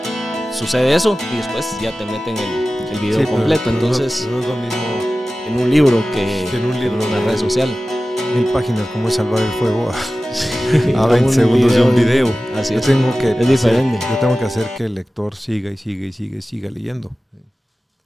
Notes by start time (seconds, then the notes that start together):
0.03 A2 E3 A3 B3 E4
0.34 A3 B3 E4
0.62 E3 A3 B3 E4
0.90 A3 B3 E4
1.19 A2 E3 A3 B3 E4
1.49 A3 B3 E4
1.79 E3 A3 B3 E4
2.08 A3 B3 E4
2.36 B2 F#3 B3 D#4 F#4
2.66 B3 D#4 F#4
2.94 F#3 B3 D#4 F#4
3.25 B3 D#4 F#4
3.55 B2 F#3 B3 D#4 F#4
3.82 B3 D#4 F#4
4.10 F#3 B3 D#4 F#4
4.41 F#3 G#3 B3 F#4
4.70 E2 B2 F#3 G#3 B3 F#4
5.00 F#3 G#3 B3 F#4
5.27 F#3 G#3 B3 F#4
5.58 F#3 G#3 B3 F#4
5.86 E2 B2 F#3 G#3 B3 F#4
6.15 F#3 G#3 B3 F#4
6.45 F#3 G#3 B3 F#4
6.72 F#3 G#3 B3 F#4
7.00 E2 B2 F#3 G#3 B3 F#4
7.29 F#3 G#3 B3 F#4
7.59 F#3 G#3 B3 F#4
7.88 F#3 G#3 B3 F#4
8.17 E2 B2 F#3 G#3 B3 F#4
8.46 F#3 G#3 B3 F#4
8.76 F#3 G#3 B3 F#4
9.06 F#3 G#3 B3 F#4
9.36 B2 F#3 B3 D#4 F#4
9.65 B3 D#4 F#4
9.93 F#3 B3 D#4 F#4
10.22 B3 D#4 F#4
10.51 B2 F#3 B3 D#4 F#4
10.80 B3 D#4 F#4
11.10 F#3 B3 D#4 F#4
11.39 B3 D#4 F#4
11.68 B2 F#3 B3 D#4 F#4
11.97 B3 D#4 F#4
12.25 F#3 B3 D#4 F#4
12.54 B3 D#4 F#4
12.83 B2 F#3 B3 D#4 F#4
13.12 B3 D#4 F#4
13.43 F#3 B3 D#4 F#4
13.71 G3 B3 D4 G4
14.01 G2 D3 G3 B3 D4 G4
14.30 G3 B3 D4 G4
14.58 G3 B3 D4 G4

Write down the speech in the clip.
Sucede eso y después ya te meten el, el video completo. Entonces, no, es lo mismo en un libro que, en, un libro una red social. Mil páginas, como es salvar el fuego a, 20 segundos de un video. así yo es. Tengo que es diferente. Yo tengo que hacer que el lector siga y siga y siga y siga leyendo.